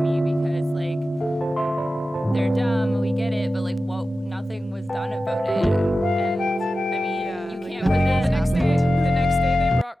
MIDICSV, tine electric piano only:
0, 0, Header, 1, 2, 480
1, 0, Start_track
1, 0, Tempo, 740741
1, 1729, Time_signature, 4, 2, 24, 8
1, 6359, End_track
2, 0, Start_track
2, 0, Title_t, "Tine electric piano"
2, 0, Program_c, 0, 4
2, 0, Control_c, 0, 64, 127
2, 0, Note_on_c, 0, 50, 70
2, 0, Note_on_c, 0, 60, 60
2, 0, Note_on_c, 0, 65, 59
2, 0, Note_on_c, 0, 74, 66
2, 0, Note_on_c, 0, 76, 80
2, 780, Note_off_c, 0, 76, 0
2, 781, Note_on_c, 0, 77, 53
2, 785, Note_on_c, 0, 69, 46
2, 906, Note_off_c, 0, 77, 0
2, 908, Note_off_c, 0, 69, 0
2, 912, Note_on_c, 0, 81, 61
2, 915, Note_on_c, 0, 72, 53
2, 1007, Note_off_c, 0, 81, 0
2, 1008, Note_off_c, 0, 72, 0
2, 1014, Note_on_c, 0, 84, 70
2, 1020, Note_on_c, 0, 76, 57
2, 1142, Note_off_c, 0, 84, 0
2, 1145, Note_off_c, 0, 76, 0
2, 1153, Note_off_c, 0, 74, 0
2, 1153, Note_on_c, 0, 74, 49
2, 1153, Note_on_c, 0, 83, 58
2, 1378, Note_off_c, 0, 74, 0
2, 1378, Note_off_c, 0, 83, 0
2, 1388, Note_on_c, 0, 81, 54
2, 1394, Note_on_c, 0, 72, 45
2, 1442, Note_off_c, 0, 50, 0
2, 1448, Note_on_c, 0, 45, 66
2, 1459, Note_off_c, 0, 60, 0
2, 1472, Note_on_c, 0, 55, 61
2, 1476, Note_off_c, 0, 65, 0
2, 1496, Control_c, 0, 64, 0
2, 1497, Note_on_c, 0, 60, 66
2, 1522, Note_on_c, 0, 71, 62
2, 1546, Note_on_c, 0, 74, 73
2, 1595, Control_c, 0, 64, 127
2, 1615, Note_off_c, 0, 81, 0
2, 1618, Note_off_c, 0, 72, 0
2, 3159, Note_off_c, 0, 71, 0
2, 3172, Note_off_c, 0, 74, 0
2, 3172, Note_on_c, 0, 81, 62
2, 3173, Note_on_c, 0, 79, 54
2, 3177, Note_on_c, 0, 71, 47
2, 3362, Note_off_c, 0, 45, 0
2, 3374, Note_off_c, 0, 55, 0
2, 3387, Note_off_c, 0, 60, 0
2, 3394, Note_off_c, 0, 81, 0
2, 3399, Note_off_c, 0, 79, 0
2, 3401, Note_off_c, 0, 71, 0
2, 3413, Note_on_c, 0, 76, 66
2, 3414, Note_on_c, 0, 81, 61
2, 3417, Note_on_c, 0, 72, 53
2, 3542, Note_off_c, 0, 81, 0
2, 3543, Note_off_c, 0, 72, 0
2, 3543, Note_off_c, 0, 76, 0
2, 3551, Note_on_c, 0, 76, 62
2, 3553, Note_on_c, 0, 67, 57
2, 3602, Note_on_c, 0, 55, 77
2, 3634, Note_on_c, 0, 65, 75
2, 3657, Control_c, 0, 64, 0
2, 3669, Note_on_c, 0, 69, 71
2, 3701, Note_on_c, 0, 71, 92
2, 3775, Control_c, 0, 64, 127
2, 3777, Note_off_c, 0, 76, 0
2, 3778, Note_off_c, 0, 67, 0
2, 5039, Note_off_c, 0, 55, 0
2, 5056, Note_off_c, 0, 65, 0
2, 5068, Note_on_c, 0, 54, 67
2, 5073, Note_off_c, 0, 69, 0
2, 5086, Note_on_c, 0, 61, 54
2, 5089, Note_off_c, 0, 71, 0
2, 5098, Control_c, 0, 64, 0
2, 5106, Note_on_c, 0, 69, 46
2, 5121, Note_on_c, 0, 75, 69
2, 5145, Note_off_c, 0, 69, 0
2, 5145, Note_on_c, 0, 70, 58
2, 5194, Control_c, 0, 64, 127
2, 5528, Note_on_c, 0, 53, 70
2, 5558, Note_off_c, 0, 54, 0
2, 5563, Note_on_c, 0, 60, 60
2, 5567, Note_off_c, 0, 61, 0
2, 5578, Control_c, 0, 64, 0
2, 5585, Note_off_c, 0, 75, 0
2, 5595, Note_on_c, 0, 69, 62
2, 5597, Note_off_c, 0, 70, 0
2, 5630, Note_on_c, 0, 74, 72
2, 5702, Control_c, 0, 64, 127
2, 6359, Note_off_c, 0, 53, 0
2, 6359, Note_off_c, 0, 60, 0
2, 6359, Note_off_c, 0, 69, 0
2, 6359, Note_off_c, 0, 74, 0
2, 6359, End_track
0, 0, End_of_file